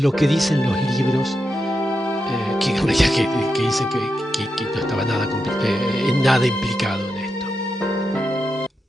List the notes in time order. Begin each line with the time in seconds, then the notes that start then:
0.12 G3 F4 A4 A#4 C5 A5
0.86 C4
1.49 G4 G5
1.53 E4
2.19 F4
2.48 G3 F4 A4 A#4 C5
2.78 D3 C4 F4
2.82 E4 G4 G5
3.52 G4
4.14 G4 A4 A5
4.51 A#4
4.81 D3 C4 F4 F#4 A#4 A#5
5.14 D3 C4 F4 F#4 A#4
5.47 G3 F4 A4 A#4 C5 C6
7.16 A#4 A#5
7.80 G3 F4 A4 A#4 C5
8.14 D3 C4 G4 C5 E5 C6